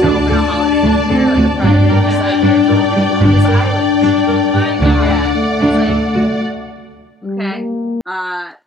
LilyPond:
<<
  \new Staff \with { instrumentName = "Violin section" } { \time 3/4 \key g \minor \tempo 4 = 113 <d'' a''>2. | <d'' g''>2.~ | <d'' g''>2. | <d'' fis''>2. |
r2. | }
  \new Staff \with { instrumentName = "Viola section" } { \time 3/4 \key g \minor << { d''2. | d''2.~ | d''2. | d''2. |
r2. | } \\ { d'8 a'8 r8 d'8 a'8 fis'8 | d'8 bes'8 r8 d'8 bes'8 g'8 | d'8 bes'8 r8 d'8 bes'8 g'8 | d'8 a'8 r8 d'8 a'8 fis'8 |
r2. | } >> }
  \new Staff \with { instrumentName = "French horn section" } { \time 3/4 \key g \minor d'2 c'4 | d'2. | d'2. | d'4 a2 |
r4. g8 bes4 | }
  \new Staff \with { instrumentName = "Cello section" } { \clef bass \time 3/4 \key g \minor d,8 d,8 r8 d,8 d,8 d,8 | g,8 g,8 r8 g,8 g,8 g,8 | g,8 g,8 r8 g,8 g,8 g,8 | d,8 d,8 r8 d,8 d,8 d,8 |
r2. | }
  \new Staff \with { instrumentName = "Double bass section" } { \clef bass \time 3/4 \key g \minor d,8 r2 r8 | g,,8 r2 r8 | g,,8 r2 r8 | d,8 r2 r8 |
r2. | }
>>